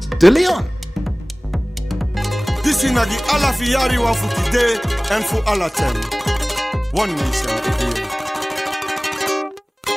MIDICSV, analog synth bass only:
0, 0, Header, 1, 2, 480
1, 0, Start_track
1, 0, Key_signature, 5, "minor"
1, 0, Tempo, 472441
1, 599, Time_signature, 4, 2, 24, 8
1, 8807, End_track
2, 0, Start_track
2, 0, Title_t, "Analog synth bass"
2, 0, Program_c, 0, 38
2, 0, Note_on_c, 0, 32, 91
2, 258, Note_on_c, 0, 27, 97
2, 273, Note_off_c, 0, 32, 0
2, 333, Note_off_c, 0, 27, 0
2, 600, Note_on_c, 0, 32, 97
2, 920, Note_off_c, 0, 32, 0
2, 978, Note_on_c, 0, 32, 83
2, 1277, Note_off_c, 0, 32, 0
2, 1458, Note_on_c, 0, 32, 100
2, 1757, Note_off_c, 0, 32, 0
2, 1800, Note_on_c, 0, 32, 90
2, 2120, Note_off_c, 0, 32, 0
2, 2177, Note_on_c, 0, 44, 91
2, 2477, Note_off_c, 0, 44, 0
2, 2519, Note_on_c, 0, 32, 96
2, 2840, Note_off_c, 0, 32, 0
2, 2898, Note_on_c, 0, 32, 83
2, 3197, Note_off_c, 0, 32, 0
2, 3378, Note_on_c, 0, 32, 98
2, 3677, Note_off_c, 0, 32, 0
2, 3720, Note_on_c, 0, 32, 86
2, 4041, Note_off_c, 0, 32, 0
2, 4098, Note_on_c, 0, 44, 90
2, 4398, Note_off_c, 0, 44, 0
2, 8807, End_track
0, 0, End_of_file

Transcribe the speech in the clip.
De Leon. This is die alla fiari wa today en voor alla ten. One nation again.